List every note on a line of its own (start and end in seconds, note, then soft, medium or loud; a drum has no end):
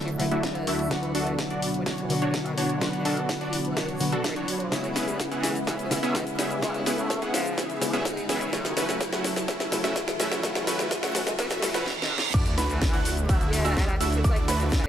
0.00 0.87 D2 medium
0.00 0.16 D3 medium
0.00 0.87 D3 medium
0.00 0.16 F#3 medium
0.00 0.17 A3 medium
0.00 0.24 A3 medium
0.00 0.24 D4 medium
0.00 4.68 D4 medium
0.00 0.17 E4 medium
0.00 0.24 E4 medium
0.00 0.24 F#4 medium
0.00 0.87 F#4 medium
0.00 0.24 E5 medium
0.00 riser medium
0.08 closed hi-hat soft
0.18 0.88 D3 medium
0.18 0.88 F#3 medium
0.18 0.88 A3 medium
0.18 0.89 E4 medium
0.18 open hi-hat loud
0.31 0.49 A3 medium
0.31 0.49 D4 medium
0.31 0.49 E4 medium
0.31 0.49 F#4 medium
0.31 0.49 E5 loud
0.31 closed hi-hat soft
0.43 kick loud
0.43 snare medium
0.43 closed hi-hat medium
0.55 closed hi-hat soft
0.67 0.88 A3 medium
0.67 0.88 D4 medium
0.67 0.88 E4 medium
0.67 0.88 F#4 medium
0.67 0.88 E5 medium
0.67 open hi-hat loud
0.79 closed hi-hat soft
0.90 4.68 B2 medium
0.90 2.07 D3 medium
0.90 2.07 F#3 medium
0.90 4.68 F#3 medium
0.90 2.07 B3 medium
0.90 1.12 D4 medium
0.90 1.12 F#4 medium
0.90 2.08 F#4 medium
0.90 1.12 B4 medium
0.90 8.49 B4 medium
0.90 kick loud
0.90 snare medium
0.90 closed hi-hat medium
1.03 closed hi-hat soft
1.15 1.48 D4 medium
1.15 1.48 F#4 medium
1.15 1.48 A4 loud
1.15 open hi-hat loud
1.27 closed hi-hat soft
1.39 kick loud
1.39 snare medium
1.39 closed hi-hat medium
1.50 1.68 D4 medium
1.50 1.68 F#4 medium
1.50 1.68 D5 medium
1.50 closed hi-hat soft
1.62 open hi-hat loud
1.74 closed hi-hat soft
1.86 2.14 D4 medium
1.86 2.14 F#4 medium
1.86 2.14 C#5 medium
1.86 kick loud
1.86 snare medium
1.86 closed hi-hat medium
1.98 closed hi-hat soft
2.09 2.78 D3 medium
2.09 2.78 F#3 medium
2.09 2.79 B3 medium
2.09 2.79 F#4 medium
2.09 open hi-hat loud
2.22 2.39 D4 loud
2.22 2.39 F#4 medium
2.22 2.39 C#5 loud
2.22 closed hi-hat soft
2.34 kick loud
2.34 snare medium
2.34 closed hi-hat medium
2.46 closed hi-hat soft
2.58 2.79 D4 medium
2.58 2.79 F#4 medium
2.58 2.79 C#5 medium
2.58 open hi-hat loud
2.69 closed hi-hat soft
2.80 3.97 D3 medium
2.80 3.97 F#3 medium
2.80 3.98 B3 medium
2.80 3.02 D4 medium
2.80 3.02 F#4 medium
2.80 3.98 F#4 medium
2.80 3.02 B4 medium
2.80 kick loud
2.80 snare medium
2.80 closed hi-hat medium
2.93 closed hi-hat soft
3.05 3.38 D4 medium
3.05 3.38 F#4 medium
3.05 3.38 A4 loud
3.05 open hi-hat loud
3.17 closed hi-hat soft
3.29 kick loud
3.29 snare medium
3.29 closed hi-hat medium
3.41 3.58 D4 medium
3.41 3.58 F#4 medium
3.41 3.58 D5 medium
3.41 closed hi-hat soft
3.53 open hi-hat loud
3.65 closed hi-hat soft
3.77 4.04 D4 medium
3.77 4.04 F#4 medium
3.77 4.04 C#5 medium
3.77 kick loud
3.77 snare medium
3.77 closed hi-hat medium
3.89 closed hi-hat soft
4.00 4.13 D3 medium
4.00 4.13 F#3 medium
4.00 4.13 B3 medium
4.00 4.14 F#4 loud
4.00 open hi-hat loud
4.12 4.33 D4 medium
4.12 4.33 F#4 medium
4.12 4.33 A4 medium
4.12 closed hi-hat soft
4.24 kick loud
4.24 snare medium
4.24 closed hi-hat medium
4.36 4.69 D4 medium
4.36 4.69 F#4 medium
4.36 4.69 C#5 medium
4.36 closed hi-hat soft
4.48 open hi-hat loud
4.60 closed hi-hat soft
4.71 5.88 C#3 medium
4.71 8.49 C#3 medium
4.71 5.88 G#3 medium
4.71 8.49 G#3 medium
4.71 4.93 B3 medium
4.71 5.88 B3 medium
4.71 4.93 C#4 medium
4.71 4.93 E4 medium
4.71 11.82 E4 medium
4.71 5.89 E4 medium
4.71 4.93 G#4 medium
4.71 4.93 C#5 medium
4.71 kick loud
4.71 snare medium
4.71 closed hi-hat medium
4.71 shaker soft
4.84 closed hi-hat soft
4.84 shaker soft
4.96 5.29 B3 medium
4.96 5.29 C#4 medium
4.96 5.29 E4 medium
4.96 5.29 G#4 medium
4.96 5.29 B4 loud
4.96 snare medium
4.96 open hi-hat loud
4.96 shaker medium
5.08 closed hi-hat soft
5.08 shaker soft
5.20 kick loud
5.20 snare medium
5.20 closed hi-hat medium
5.20 shaker soft
5.31 5.49 B3 medium
5.31 5.49 C#4 medium
5.31 5.49 E4 medium
5.31 5.49 G#4 medium
5.31 5.49 F#5 medium
5.31 closed hi-hat soft
5.31 shaker soft
5.43 snare medium
5.43 open hi-hat loud
5.43 shaker medium
5.55 closed hi-hat soft
5.55 shaker soft
5.67 5.95 B3 medium
5.67 5.95 C#4 medium
5.67 5.95 E4 medium
5.67 5.95 G#4 medium
5.67 5.95 E5 medium
5.67 kick loud
5.67 snare medium
5.67 closed hi-hat medium
5.67 shaker soft
5.79 closed hi-hat soft
5.79 shaker soft
5.90 6.59 C#3 medium
5.90 6.59 G#3 medium
5.90 6.60 B3 medium
5.90 6.60 E4 medium
5.90 snare medium
5.90 open hi-hat loud
5.90 shaker medium
6.03 6.20 B3 medium
6.03 6.20 C#4 medium
6.03 6.20 E4 medium
6.03 6.20 G#4 medium
6.03 6.20 E5 loud
6.03 closed hi-hat soft
6.03 shaker soft
6.15 kick loud
6.15 snare medium
6.15 closed hi-hat medium
6.15 shaker soft
6.27 closed hi-hat soft
6.27 shaker soft
6.39 6.60 B3 medium
6.39 6.60 C#4 medium
6.39 6.60 E4 medium
6.39 6.60 G#4 medium
6.39 6.60 E5 loud
6.39 snare medium
6.39 open hi-hat loud
6.39 shaker medium
6.51 closed hi-hat soft
6.51 shaker soft
6.61 7.78 C#3 medium
6.61 7.78 G#3 medium
6.61 6.83 B3 medium
6.61 7.79 B3 medium
6.61 6.83 C#4 medium
6.61 6.83 E4 medium
6.61 7.79 E4 medium
6.61 6.83 G#4 medium
6.61 6.83 C#5 medium
6.61 kick loud
6.61 snare medium
6.61 closed hi-hat medium
6.61 shaker soft
6.74 closed hi-hat soft
6.74 shaker soft
6.86 7.19 B3 medium
6.86 7.19 C#4 medium
6.86 7.19 E4 medium
6.86 7.19 G#4 medium
6.86 7.19 B4 loud
6.86 snare medium
6.86 open hi-hat loud
6.86 shaker medium
6.98 closed hi-hat soft
6.98 shaker soft
7.10 kick loud
7.10 snare medium
7.10 closed hi-hat medium
7.10 shaker soft
7.22 7.39 B3 medium
7.22 7.39 C#4 medium
7.22 7.39 E4 medium
7.22 7.39 G#4 medium
7.22 7.39 F#5 medium
7.22 closed hi-hat soft
7.22 shaker soft
7.34 snare medium
7.34 open hi-hat loud
7.34 shaker medium
7.46 closed hi-hat soft
7.46 shaker soft
7.58 7.85 B3 medium
7.58 7.85 C#4 medium
7.58 7.85 E4 medium
7.58 7.85 G#4 medium
7.58 7.85 E5 medium
7.58 kick loud
7.58 snare medium
7.58 closed hi-hat medium
7.58 shaker soft
7.70 closed hi-hat soft
7.70 shaker soft
7.80 8.49 C#3 medium
7.80 8.50 G#3 medium
7.80 8.50 B3 medium
7.80 8.51 E4 medium
7.80 snare medium
7.80 open hi-hat loud
7.80 shaker medium
7.93 8.11 B3 medium
7.93 8.11 C#4 medium
7.93 8.11 E4 medium
7.93 8.11 G#4 medium
7.93 8.11 E5 loud
7.93 closed hi-hat soft
7.93 shaker soft
8.05 kick loud
8.05 snare medium
8.05 closed hi-hat medium
8.05 shaker soft
8.17 closed hi-hat soft
8.17 shaker soft
8.29 8.50 B3 medium
8.29 8.50 C#4 medium
8.29 8.50 E4 medium
8.29 8.50 G#4 medium
8.29 8.50 E5 medium
8.29 snare medium
8.29 open hi-hat loud
8.29 shaker medium
8.41 closed hi-hat soft
8.41 shaker soft
8.52 11.83 F#2 medium
8.52 9.69 C#3 medium
8.52 9.69 F#3 medium
8.52 11.83 F#3 medium
8.52 8.74 A3 medium
8.52 9.69 A3 medium
8.52 8.74 C#4 medium
8.52 8.74 E4 medium
8.52 9.70 E4 medium
8.52 8.74 F#4 medium
8.52 11.83 A4 loud
8.52 8.74 C#5 medium
8.52 kick loud
8.52 snare medium
8.52 closed hi-hat medium
8.52 shaker soft
8.65 snare medium
8.65 closed hi-hat soft
8.65 shaker soft
8.77 9.10 A3 medium
8.77 9.10 C#4 medium
8.77 9.10 E4 medium
8.77 9.10 F#4 medium
8.77 9.10 B4 loud
8.77 snare loud
8.77 open hi-hat loud
8.77 shaker medium
8.89 snare medium
8.89 closed hi-hat soft
8.89 shaker soft
9.01 kick loud
9.01 snare loud
9.01 closed hi-hat medium
9.01 shaker soft
9.12 9.30 A3 medium
9.12 9.30 C#4 medium
9.12 9.30 E4 medium
9.12 9.30 F#4 medium
9.12 9.30 F#5 medium
9.12 snare medium
9.12 closed hi-hat soft
9.12 shaker soft
9.24 snare loud
9.24 open hi-hat loud
9.24 shaker medium
9.36 snare medium
9.36 closed hi-hat soft
9.36 shaker soft
9.48 9.76 A3 medium
9.48 9.76 C#4 medium
9.48 9.76 E4 medium
9.48 9.76 F#4 medium
9.48 9.76 E5 medium
9.48 kick loud
9.48 snare loud
9.48 closed hi-hat medium
9.48 shaker soft
9.60 snare medium
9.60 closed hi-hat soft
9.60 shaker soft
9.71 10.40 C#3 medium
9.71 10.40 F#3 medium
9.71 10.41 A3 medium
9.71 10.41 E4 medium
9.71 snare loud
9.71 open hi-hat loud
9.71 shaker medium
9.84 10.01 A3 loud
9.84 10.01 C#4 medium
9.84 10.01 E4 medium
9.84 10.01 F#4 medium
9.84 10.01 E5 loud
9.84 snare medium
9.84 closed hi-hat soft
9.84 shaker soft
9.96 kick loud
9.96 snare loud
9.96 closed hi-hat medium
9.96 shaker soft
10.08 snare medium
10.08 closed hi-hat soft
10.08 shaker soft
10.20 10.41 A3 medium
10.20 10.41 C#4 medium
10.20 10.41 E4 medium
10.20 10.41 F#4 medium
10.20 10.41 E5 medium
10.20 snare loud
10.20 open hi-hat loud
10.20 shaker medium
10.32 snare medium
10.32 closed hi-hat soft
10.32 shaker soft
10.42 11.59 C#3 medium
10.42 11.59 F#3 medium
10.42 10.64 A3 medium
10.42 11.60 A3 medium
10.42 10.64 C#4 medium
10.42 10.64 E4 medium
10.42 11.60 E4 loud
10.42 10.64 F#4 medium
10.42 10.64 C#5 medium
10.42 kick loud
10.42 snare loud
10.42 closed hi-hat medium
10.42 shaker soft
10.55 snare medium
10.55 closed hi-hat soft
10.55 shaker soft
10.67 11.00 A3 medium
10.67 11.00 C#4 medium
10.67 11.00 E4 medium
10.67 11.00 F#4 medium
10.67 11.00 B4 loud
10.67 snare loud
10.67 open hi-hat loud
10.67 shaker medium
10.79 snare medium
10.79 closed hi-hat soft
10.79 shaker soft
10.91 kick loud
10.91 snare loud
10.91 closed hi-hat medium
10.91 shaker soft
11.03 11.20 A3 medium
11.03 11.20 C#4 medium
11.03 11.20 E4 medium
11.03 11.20 F#4 medium
11.03 11.20 F#5 medium
11.03 snare medium
11.03 closed hi-hat soft
11.03 shaker soft
11.15 snare loud
11.15 open hi-hat loud
11.15 shaker medium
11.27 snare medium
11.27 closed hi-hat soft
11.27 shaker soft
11.39 11.66 A3 medium
11.39 11.66 C#4 medium
11.39 11.66 E4 medium
11.39 11.66 F#4 medium
11.39 11.66 E5 medium
11.39 kick loud
11.39 snare loud
11.39 closed hi-hat medium
11.39 reverse cymbal medium
11.39 shaker soft
11.51 snare medium
11.51 closed hi-hat soft
11.51 shaker soft
11.62 11.75 C#3 medium
11.62 11.75 F#3 medium
11.62 11.75 A3 medium
11.62 11.76 E4 loud
11.62 snare loud
11.62 open hi-hat loud
11.62 shaker medium
11.74 11.86 A3 medium
11.74 11.86 C#4 medium
11.74 11.86 E4 medium
11.74 11.86 F#4 medium
11.74 11.86 B4 loud
11.74 snare medium
11.74 closed hi-hat soft
11.74 shaker soft
11.86 snare medium
12.02 snare medium
12.18 snare loud
12.34 12.55 D2 medium
12.34 14.86 D3 medium
12.34 12.55 A3 medium
12.34 14.86 A3 medium
12.34 12.55 D4 medium
12.34 14.22 E4 medium
12.34 12.55 E4 medium
12.34 12.55 F#4 medium
12.34 14.86 F#4 medium
12.34 12.55 D5 medium
12.34 12.55 D6 medium
12.34 kick loud
12.34 closed hi-hat medium
12.34 crash loud
12.34 sub drop medium
12.34 shaker soft
12.46 closed hi-hat soft
12.46 shaker soft
12.58 12.91 D2 loud
12.58 12.91 A3 medium
12.58 12.91 D4 medium
12.58 12.91 E4 medium
12.58 12.91 F#4 medium
12.58 12.91 B4 loud
12.58 12.91 B5 loud
12.58 snare medium
12.58 open hi-hat loud
12.58 shaker medium
12.70 closed hi-hat soft
12.70 shaker soft
12.81 kick loud
12.81 snare loud
12.81 closed hi-hat medium
12.81 shaker soft
12.93 13.27 D2 loud
12.93 13.11 A3 medium
12.93 13.11 D4 medium
12.93 13.11 E4 medium
12.93 13.11 F#4 medium
12.93 13.11 F#5 medium
12.93 13.11 F#6 medium
12.93 closed hi-hat soft
12.93 shaker soft
13.05 open hi-hat loud
13.05 shaker medium
13.17 closed hi-hat soft
13.17 shaker soft
13.29 13.62 D2 loud
13.29 13.57 A3 medium
13.29 13.57 D4 medium
13.29 13.57 E4 medium
13.29 13.57 F#4 medium
13.29 13.57 E5 medium
13.29 13.57 E6 medium
13.29 kick loud
13.29 closed hi-hat medium
13.29 shaker soft
13.41 closed hi-hat soft
13.41 shaker soft
13.53 open hi-hat loud
13.53 shaker medium
13.65 13.98 D2 loud
13.65 13.82 A3 loud
13.65 13.82 D4 medium
13.65 13.82 E4 medium
13.65 13.82 F#4 medium
13.65 13.82 E5 loud
13.65 13.82 E6 loud
13.65 closed hi-hat soft
13.65 shaker soft
13.77 kick loud
13.77 snare loud
13.77 closed hi-hat medium
13.77 shaker soft
13.89 closed hi-hat soft
13.89 shaker soft
14.01 14.22 D2 loud
14.01 14.21 A3 medium
14.01 14.21 D4 medium
14.01 14.21 E4 medium
14.01 14.21 F#4 medium
14.01 14.21 E5 loud
14.01 14.21 E6 loud
14.01 open hi-hat loud
14.01 shaker medium
14.12 closed hi-hat soft
14.12 shaker soft
14.24 14.46 D2 loud
14.24 14.45 A3 medium
14.24 14.45 D4 medium
14.24 14.86 D4 medium
14.24 14.45 E4 medium
14.24 14.45 F#4 medium
14.24 14.45 D5 medium
14.24 14.45 D6 medium
14.24 kick loud
14.24 closed hi-hat medium
14.24 shaker soft
14.36 closed hi-hat soft
14.36 shaker soft
14.48 14.81 D2 medium
14.48 14.81 A3 medium
14.48 14.81 D4 medium
14.48 14.81 E4 medium
14.48 14.81 F#4 medium
14.48 14.81 B4 loud
14.48 14.81 B5 loud
14.48 open hi-hat loud
14.48 shaker medium
14.60 closed hi-hat soft
14.60 shaker soft
14.72 kick loud
14.72 snare loud
14.72 closed hi-hat medium
14.72 shaker soft